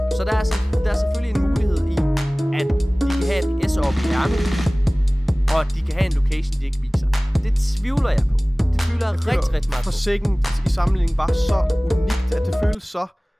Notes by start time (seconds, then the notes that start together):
Already playing: B1
0.11 B4, closed hi-hat
0.32 B1 A4, kick, closed hi-hat
0.52 clap, closed hi-hat
0.63 C#2
0.73 B1 B4, kick, closed hi-hat
0.94 D#5, closed hi-hat
1.04 C#2
1.15 closed hi-hat
1.20 B1
1.35 C#2 C#4, kick, closed hi-hat
1.56 C#2 G#4, kick, closed hi-hat
1.77 E2 E4, closed hi-hat
1.87 C#2
1.97 C#3 D#4, kick, closed hi-hat
2.18 clap, closed hi-hat
2.39 E4, closed hi-hat
2.59 G#4, closed hi-hat
2.70 B1, kick
2.80 closed hi-hat
3.01 C#4, closed hi-hat
3.11 clap
3.21 G#4, open hi-hat
3.42 E4, closed hi-hat
3.63 C#2 D#4, kick, closed hi-hat
3.84 snare, closed hi-hat
3.90 snare
3.97 snare
4.04 E4, snare, closed hi-hat
4.11 snare
4.18 snare
4.25 C#2 G#4, kick, snare, closed hi-hat
4.32 snare
4.39 snare
4.46 B1, snare, closed hi-hat
4.53 snare
4.59 snare
4.66 F#1, kick, closed hi-hat
4.87 F#1, kick, closed hi-hat
5.08 closed hi-hat
5.28 F#1, kick, closed hi-hat
5.49 clap, closed hi-hat
5.70 closed hi-hat
5.80 C#2
5.90 F#1, closed hi-hat
6.01 F#1, kick
6.11 closed hi-hat
6.32 closed hi-hat
6.53 closed hi-hat
6.73 closed hi-hat
6.94 F#1, kick, closed hi-hat
7.15 clap, closed hi-hat
7.25 G#1
7.35 F#1, kick, closed hi-hat
7.56 closed hi-hat
7.66 G#1
7.77 closed hi-hat
7.82 F#1
7.97 E1, kick, closed hi-hat
8.18 E1, kick, closed hi-hat
8.39 G#1, closed hi-hat
8.49 E1
8.59 E2, kick, closed hi-hat
8.80 clap, closed hi-hat
9.01 closed hi-hat
9.22 closed hi-hat
9.32 D#1, kick
9.42 closed hi-hat
9.63 closed hi-hat
9.73 clap
9.84 open hi-hat
10.04 closed hi-hat
10.25 E1, kick, closed hi-hat
10.46 clap, closed hi-hat
10.66 E1, kick, closed hi-hat
10.87 E1, kick, closed hi-hat
11.08 D#1, closed hi-hat
11.28 B1 B4, kick, closed hi-hat
11.49 B1 D#5, kick, closed hi-hat
11.70 B4, closed hi-hat
11.90 B1 A4, kick, closed hi-hat
12.11 clap, closed hi-hat
12.32 B4, closed hi-hat
12.42 F#2
12.53 B1 D#5, closed hi-hat
12.63 B1, kick